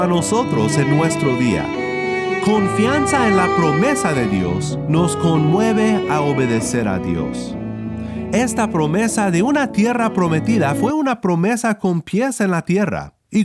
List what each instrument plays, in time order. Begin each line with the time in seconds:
Already playing: grand piano C2 G2 E3 G3 C4 D4, cello D4
0.15 grand piano G2, cello E4
0.44 grand piano D3
0.71 grand piano G3
0.96 grand piano A3
1.23 grand piano B3
1.50 grand piano D4
1.74 grand piano B3, cello F#4
2.03 grand piano A3
2.29 grand piano G3
2.56 grand piano A1, cello G4
2.83 grand piano E2
3.09 grand piano E3
3.35 grand piano A3
3.62 grand piano B3
3.89 grand piano C#4
4.13 grand piano B1, cello F#4
4.43 grand piano D3
4.70 grand piano B3 C#4
4.96 grand piano F#2, cello G#4
5.24 grand piano C#3
5.35 cello F#4
5.50 grand piano F#3
5.77 grand piano A3
6.03 grand piano C#4
6.19 cello E4
6.33 grand piano A3
6.61 grand piano B1, cello B3
6.91 grand piano F#3
7.20 grand piano C#4 D#4
7.50 grand piano A1, cello A3
7.86 grand piano E2
8.16 grand piano F#3
8.47 grand piano A3
8.77 grand piano C#4
9.08 grand piano E4
9.38 grand piano C#4
9.69 grand piano A3
9.82 cello B3
9.98 grand piano F#3
10.26 grand piano A1, cello C#4
10.49 grand piano E3
10.72 grand piano C#4